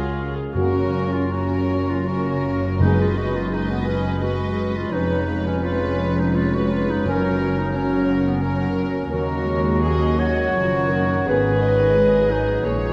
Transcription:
0.00 0.33 C#2 soft
0.00 0.34 C#3 soft
0.00 0.59 C#3 soft
0.00 0.21 G#3 soft
0.00 0.35 G#3 soft
0.00 0.59 G#3 soft
0.00 0.34 C#4 soft
0.00 1.32 C#4 soft
0.00 0.21 F4 soft
0.00 0.35 F4 soft
0.00 0.29 G#4 soft
0.00 0.35 G#4 soft
0.00 0.37 A#4 medium
0.30 0.59 F4 soft
0.30 0.59 G#4 soft
0.36 0.55 G#4 medium
0.54 4.90 F#1 medium
0.54 1.66 F#2 medium
0.54 2.80 F#2 medium
0.54 4.90 F#2 medium
0.54 0.83 A#3 medium
0.54 1.29 C#4 medium
0.54 1.15 F#4 medium
0.54 0.84 F#4 medium
0.54 1.29 A#4 medium
0.54 1.29 C#5 medium
0.82 2.31 C#3 soft
1.08 2.07 A#3 soft
1.13 1.34 F4 medium
1.32 2.06 C#4 medium
1.32 1.82 C#4 soft
1.32 1.91 F#4 medium
1.32 2.07 A#4 medium
1.32 2.08 C#5 medium
1.59 4.97 F#4 soft
1.83 2.84 C#4 soft
1.90 2.10 F4 medium
2.07 2.56 A#3 soft
2.07 2.79 C#4 medium
2.07 2.80 F#4 medium
2.07 2.79 A#4 medium
2.07 2.80 C#5 medium
2.32 2.84 C#3 soft
2.57 2.84 A#3 soft
2.80 3.83 F#2 medium
2.80 4.97 F#2 medium
2.80 3.50 G#3 medium
2.80 3.06 B3 medium
2.80 2.99 D#4 medium
2.80 3.06 G#4 medium
2.80 3.51 B4 medium
2.80 3.50 D#5 medium
3.01 3.19 F4 medium
3.05 4.45 F#3 soft
3.18 3.38 F#4 medium
3.29 4.22 B3 soft
3.37 3.55 F4 medium
3.51 4.21 G#3 medium
3.51 3.99 D#4 soft
3.51 3.72 D#4 medium
3.51 4.22 B4 medium
3.51 4.20 D#5 medium
3.71 3.89 B3 medium
3.77 5.88 G#4 soft
3.88 4.25 C#4 medium
4.00 4.97 D#4 soft
4.21 4.92 G#3 medium
4.21 4.69 B3 soft
4.21 4.78 F#4 medium
4.21 4.91 B4 medium
4.21 4.91 D#5 medium
4.46 4.96 F#3 soft
4.70 5.40 B3 soft
4.77 4.94 F4 medium
4.90 7.02 F1 medium
4.90 7.02 F2 medium
4.90 7.09 F2 medium
4.90 5.63 G#3 medium
4.90 5.18 C#4 medium
4.90 5.46 D#4 medium
4.90 5.62 B4 medium
4.90 5.18 B4 medium
4.90 5.61 C#5 medium
5.18 6.59 F3 soft
5.41 6.36 B3 soft
5.47 5.66 C#4 medium
5.62 6.35 G#3 medium
5.62 6.12 C#4 soft
5.62 6.21 F4 medium
5.62 6.35 B4 medium
5.62 6.32 C#5 medium
5.89 7.09 G#4 soft
6.13 7.74 C#4 soft
6.20 6.37 D#4 medium
6.33 7.04 G#3 medium
6.33 6.82 B3 soft
6.33 6.56 F4 medium
6.33 7.03 C#5 medium
6.37 7.05 B4 medium
6.55 6.73 F#4 medium
6.60 7.09 F3 soft
6.72 6.92 F4 medium
6.83 7.09 B3 soft
6.90 7.07 D#4 medium
7.04 9.07 F#1 medium
7.04 8.03 F#2 medium
7.04 9.07 F#2 medium
7.04 9.14 F#2 medium
7.04 7.72 F#3 medium
7.04 7.30 C#4 medium
7.04 7.61 C#4 medium
7.04 7.72 A#4 medium
7.04 7.30 A#4 medium
7.04 7.72 C#5 medium
7.29 8.65 C#3 soft
7.53 8.42 A#3 soft
7.59 7.77 D#4 medium
7.73 8.41 F#3 medium
7.73 8.20 C#4 medium
7.73 8.12 C#4 medium
7.73 8.41 A#4 medium
7.73 8.39 C#5 medium
7.98 9.82 F#4 medium
8.21 9.56 C#4 soft
8.27 8.43 B3 medium
8.41 9.10 F#3 medium
8.41 8.89 A#3 soft
8.41 8.77 C#4 medium
8.41 9.10 A#4 medium
8.41 9.08 C#5 medium
8.66 9.14 C#3 soft
8.90 9.34 A#3 soft
9.09 10.52 D#2 medium
9.09 11.31 D#3 medium
9.09 9.43 F#3 medium
9.09 9.35 C#4 medium
9.09 10.21 F#4 medium
9.09 9.35 A#4 medium
9.09 9.79 A#4 medium
9.09 9.77 C#5 medium
9.35 10.77 A#3 soft
9.45 9.82 G#3 medium
9.58 10.55 C#4 soft
9.80 10.55 F#3 medium
9.80 10.31 F#4 medium
9.80 10.21 G#4 medium
9.80 10.56 D#5 medium
10.09 11.31 A#4 soft
10.19 11.25 F#4 medium
10.19 11.27 C#5 loud
10.33 11.30 F#4 soft
10.56 11.27 F#1 medium
10.56 11.28 F#2 medium
10.56 10.91 F3 medium
10.56 11.01 C#4 soft
10.56 11.27 A#4 medium
10.79 11.30 A#3 soft
10.91 11.26 D#3 medium
11.02 11.30 C#4 soft
11.26 12.62 G#1 medium
11.26 12.93 G#2 medium
11.26 12.62 G#2 medium
11.26 11.95 D#3 medium
11.26 11.51 B3 medium
11.26 11.52 G#4 medium
11.26 11.97 G#4 medium
11.26 11.63 B4 medium
11.26 12.33 B4 loud
11.51 12.87 D#3 soft
11.62 12.65 D#5 medium
11.74 12.64 G#3 soft
11.97 12.31 G#3 medium
11.97 12.42 D#4 medium
11.97 12.64 G#4 medium
12.20 12.93 G#4 soft
12.29 12.64 F#3 medium
12.29 12.66 D#4 medium
12.43 12.93 D#4 soft
12.64 12.93 A#1 medium
12.64 12.93 A#2 medium
12.64 12.93 F3 medium
12.64 12.93 G#3 soft
12.64 12.93 G#4 medium
12.64 12.93 C#5 medium
12.88 12.93 D#3 soft

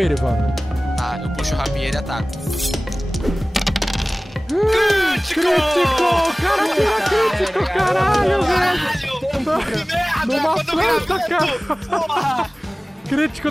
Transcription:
0.03 1.04 C#2 loud
0.03 0.08 C#3 medium
0.03 2.18 C#3 medium
0.03 2.18 G#3 medium
0.03 2.18 D#4 medium
0.03 0.59 F5 loud
0.03 kick loud
0.17 closed hi-hat medium
0.30 0.35 G#3 medium
0.30 kick loud
0.40 kick medium
0.44 0.52 C3 medium
0.49 kick medium
0.57 1.13 F#5 loud
0.57 snare loud
0.57 closed hi-hat medium
0.71 0.79 C3 medium
0.71 kick loud
0.71 cross-stick medium
0.85 0.89 C#4 medium
0.98 kick loud
0.98 closed hi-hat medium
1.11 1.23 F#3 medium
1.11 1.40 F5 loud
1.25 1.37 F3 medium
1.25 kick loud
1.38 1.99 G#1 medium
1.38 1.65 D#5 medium
1.38 cross-stick medium
1.38 closed hi-hat medium
1.52 1.64 C#4 medium
1.52 kick loud
1.65 1.70 C#3 medium
1.65 2.16 C#5 medium
1.65 snare loud
1.93 1.97 G#3 medium
1.93 kick loud
1.93 closed hi-hat medium
2.06 2.14 C3 medium
2.20 4.34 F3 medium
2.20 4.34 C4 medium
2.20 4.34 G#4 medium
2.20 kick loud
2.20 cross-stick medium
2.33 2.41 D#3 medium
2.33 closed hi-hat medium
2.47 2.51 F4 medium
2.47 kick loud
2.60 3.29 F1 medium
2.74 2.85 A#3 medium
2.74 kick loud
2.74 snare loud
2.74 closed hi-hat medium
2.87 2.99 G#3 medium
2.87 cross-stick medium
3.14 3.26 F4 medium
3.14 kick loud
3.14 closed hi-hat medium
3.28 3.45 D#1 medium
3.28 3.32 F3 medium
3.41 kick loud
3.55 4.15 F1 loud
3.55 3.60 C4 medium
3.55 closed hi-hat medium
3.68 3.76 D#3 medium
3.68 kick loud
3.68 cross-stick medium
3.82 snare loud
3.95 4.03 D#3 medium
3.95 kick loud
4.09 4.14 F4 medium
4.09 closed hi-hat medium
4.36 kick loud
4.36 cross-stick medium
4.49 closed hi-hat soft
4.63 kick loud
4.90 kick loud
4.90 snare loud
4.90 closed hi-hat medium
5.17 kick loud
5.24 cross-stick soft
5.30 cross-stick soft
5.30 closed hi-hat medium
5.37 cross-stick soft
5.58 kick loud
5.71 closed hi-hat medium
5.85 kick loud
5.91 cross-stick medium
5.98 snare loud
6.12 kick loud
6.25 closed hi-hat medium
6.39 kick loud
6.66 cross-stick soft
6.66 closed hi-hat soft
6.79 kick loud
7.06 kick loud
7.06 snare loud
7.06 closed hi-hat medium
7.33 kick loud
7.33 cross-stick medium
7.47 closed hi-hat medium
7.60 kick loud
7.87 closed hi-hat soft
8.01 kick loud
8.07 kick medium
8.14 kick medium
8.14 cross-stick soft
8.14 snare loud
8.21 kick medium
8.28 kick loud
8.41 kick loud
8.41 crash medium

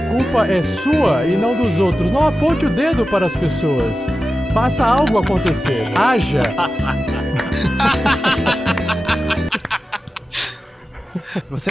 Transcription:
0.00 0.12 D#2 loud
0.00 0.22 D#4 medium
0.00 0.22 F4 medium
0.00 0.20 G4 medium
0.00 0.21 G#4 medium
0.00 0.22 C5 medium
0.00 0.20 F5 medium
0.19 0.52 E2 loud
0.19 0.86 D4 medium
0.19 0.86 E4 medium
0.19 0.86 F#4 medium
0.19 0.86 G4 medium
0.19 0.86 B4 medium
0.19 0.79 D5 medium
0.64 0.74 F#2 medium
0.77 1.07 C5 medium
0.92 1.07 E2 loud
1.05 1.39 E3 loud
1.05 1.28 D4 medium
1.05 1.28 E4 medium
1.05 1.28 F#4 medium
1.05 1.28 G4 medium
1.05 1.28 B4 medium
1.05 1.92 E5 medium
1.34 1.91 D4 medium
1.34 1.92 E4 medium
1.34 1.92 F#4 medium
1.34 1.92 G4 medium
1.34 1.92 B4 medium
1.63 1.84 G2 medium
1.91 2.13 A#1 loud
1.91 2.38 C#4 medium
1.91 2.38 D#4 medium
1.91 2.38 F4 medium
1.91 2.39 G#4 medium
1.91 2.39 C5 medium
1.91 2.49 D#5 medium
2.20 2.42 G#1 medium
2.48 2.70 A1 loud
2.48 3.15 C4 medium
2.48 3.15 D4 medium
2.48 3.15 E4 medium
2.48 3.15 G4 medium
2.48 3.15 B4 medium
2.48 3.08 D5 medium
2.93 3.03 A1 loud
3.07 3.36 C5 medium
3.34 3.56 G1 loud
3.34 3.68 C4 medium
3.34 3.68 D4 medium
3.34 3.68 E4 medium
3.34 3.68 G4 medium
3.34 3.68 B4 medium
3.34 4.17 E5 medium
3.79 3.89 A1 medium
3.79 4.54 C4 medium
3.79 4.54 D4 medium
3.79 4.55 E4 medium
3.79 4.55 G4 medium
3.79 4.55 B4 medium
4.08 4.17 B1 medium
4.21 4.42 C2 medium
4.21 4.79 E5 loud
4.50 4.71 G#1 loud
4.78 5.11 A1 medium
4.78 5.44 C4 medium
4.78 5.44 D4 medium
4.78 5.44 E4 medium
4.78 5.44 G4 medium
4.78 5.45 D5 medium
4.78 5.08 D5 medium
5.07 5.37 F#5 medium
5.22 5.32 B1 medium
5.36 5.57 A1 medium
5.36 5.51 E5 medium
5.51 5.78 D5 medium
5.63 5.97 A2 loud
5.63 5.86 C4 medium
5.63 5.86 D4 medium
5.63 5.86 E4 medium
5.63 5.86 G4 medium
5.63 5.87 B4 medium
5.80 5.92 F#5 loud
5.92 6.80 C4 medium
5.92 6.80 D4 medium
5.92 6.80 E4 medium
5.92 6.80 G4 medium
5.92 6.80 B4 medium
5.92 6.35 G5 loud
6.22 6.43 C2 medium
6.35 6.52 F#5 loud
6.50 7.07 E5 medium
6.79 7.00 C#2 loud
7.07 7.29 D2 loud
7.07 7.73 A3 medium
7.07 7.73 C4 medium
7.07 7.73 E4 medium
7.07 7.74 F#4 medium
7.07 7.74 B4 medium
7.07 7.61 D5 medium
7.52 7.61 D2 loud
7.65 7.86 C2 medium
7.65 7.94 C5 medium
7.92 8.15 D2 loud
7.92 8.26 A3 medium
7.92 8.26 C4 medium
7.92 8.26 E4 medium
7.92 8.26 F#4 medium
7.92 8.27 B4 medium
7.92 8.79 E5 loud
8.37 8.47 E2 medium
8.37 8.79 A3 medium
8.37 8.79 C4 medium
8.37 8.79 E4 medium
8.37 8.80 F#4 medium
8.37 8.80 D5 medium
8.66 8.76 F#2 medium
8.79 9.01 F2 medium
8.79 9.26 G#3 medium
8.79 9.26 D#4 medium
8.79 9.26 F4 medium
8.79 9.26 G4 medium
8.79 9.26 C5 medium
8.79 8.90 E5 medium
8.90 9.36 D#5 medium
9.08 9.30 D#2 medium
9.36 9.49 E2 loud
9.36 9.49 G3 medium
9.36 9.49 D4 medium
9.36 9.49 E4 medium
9.36 9.49 F#4 medium
9.36 9.49 B4 medium
9.36 9.49 D5 medium

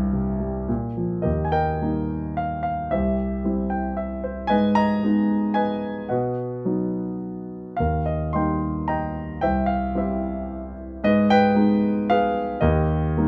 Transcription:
0.00 0.67 C2 medium
0.00 0.67 G2 soft
0.00 0.66 D#4 medium
0.00 0.66 G4 medium
0.00 0.65 A#4 medium
0.13 0.68 C3 medium
0.40 0.68 G3 medium
0.68 1.25 A#2 medium
0.97 1.25 F3 soft
1.22 2.87 D#2 soft
1.22 2.06 G4 soft
1.22 1.50 A#4 soft
1.22 1.46 D#5 medium
1.44 1.53 G#5 medium
1.52 2.33 A#4 medium
1.52 2.34 D#5 medium
1.52 2.40 G5 medium
1.82 2.88 G3 soft
1.82 2.88 A#3 soft
1.82 2.89 D#4 soft
2.37 2.61 F5 medium
2.63 2.92 F5 medium
2.91 4.46 C2 medium
2.91 3.94 G4 soft
2.91 3.94 C5 soft
2.91 3.93 E5 medium
3.44 4.47 G3 soft
3.44 4.47 C4 soft
3.44 4.47 E4 soft
3.70 3.95 G5 medium
3.97 4.22 E5 medium
4.24 4.48 C5 medium
4.47 6.07 G#2 medium
4.47 5.25 B4 medium
4.47 4.75 D#5 medium
4.47 4.76 G#5 medium
4.75 5.53 D#5 medium
4.75 5.58 A#5 loud
5.03 6.08 G#3 soft
5.03 6.08 B3 soft
5.03 6.08 D#4 medium
5.54 6.06 B4 medium
5.54 6.06 D#5 medium
5.54 6.11 G#5 medium
6.09 7.75 B2 medium
6.09 7.17 B4 soft
6.09 7.17 D#5 medium
6.09 7.17 F#5 medium
6.65 7.75 F#3 soft
6.65 7.75 B3 soft
6.65 7.75 D#4 soft
7.77 9.39 D#2 medium
7.77 8.59 A#4 soft
7.77 8.03 F5 medium
8.06 8.33 D#5 medium
8.33 9.40 G3 soft
8.33 9.40 A#3 soft
8.33 9.40 D#4 soft
8.33 8.87 D#5 soft
8.33 8.87 G5 soft
8.33 8.90 C6 medium
8.88 9.39 D#5 medium
8.88 9.39 G5 medium
8.88 9.44 A#5 medium
9.41 10.99 C2 medium
9.41 9.96 C5 medium
9.41 9.96 E5 medium
9.41 9.70 G5 medium
9.66 9.95 F5 medium
9.95 10.99 G3 soft
9.95 10.99 C4 soft
9.95 10.99 E4 soft
9.95 10.73 G4 soft
9.95 10.73 C5 soft
9.95 10.73 E5 medium
11.04 12.58 G#2 medium
11.04 11.79 G#4 medium
11.04 11.30 B4 medium
11.04 11.28 D#5 medium
11.30 12.05 B4 medium
11.30 12.05 D#5 medium
11.30 12.11 G5 loud
11.55 12.59 G#3 soft
11.55 12.59 B3 soft
11.55 12.59 D#4 medium
12.10 12.59 G#4 medium
12.10 12.59 B4 medium
12.10 12.64 F5 loud
12.61 13.28 D#2 medium
12.61 13.28 G4 medium
12.61 13.28 A#4 medium
12.61 13.28 D#5 medium
13.17 13.28 G3 soft
13.17 13.28 A#3 soft
13.17 13.28 D#4 medium

